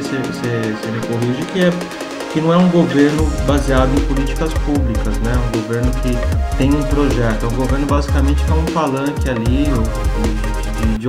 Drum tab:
CC |--------------------------------|--------------------------------|x-------------------------------|--------------------------------|
RD |--------------------------------|--------------------------------|--------------------------------|--------------------------------|
HH |x---x-x-x---x---x---x-x-x---x---|x---x-x-x---x-------------------|x---x-x-x-x-x---x---x-x-x-xxx---|x---x-x-x-x-x---x---x-x-x-xxx---|
SD |o---o---o---o---o---o---o---o---|o-o-o-o-o-o-o-o-----------o-o-o-|----------------o---r-------r---|----r-----------o-------------r-|
BD |--------------------------------|--------------------------------|o-----o-------------------------|o-------------------------------|

CC |--------------------------------|--------------------------------|--------------------------------|
RD |--------------------------------|--------------------------------|x---------------x---------------|
HH |x---x-x-x-x-x---x---x-x-x-xxx---|x---x-x-x-x-x---x---x-x-x-xxx---|x---x-x-x-x-x---x---x-x-x-xxx---|
SD |----------------o---r-------r---|----r-----------o-------------r-|----------------o---r-------r---|
BD |o-----o-------------------------|o-------------------------o-----|o-----o-------------------------|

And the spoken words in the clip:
você, me corrige, que, é, que não é um governo baseado em políticas públicas, né? É um governo que tem um projeto, é um governo basicamente que é um palanque ali de, de, de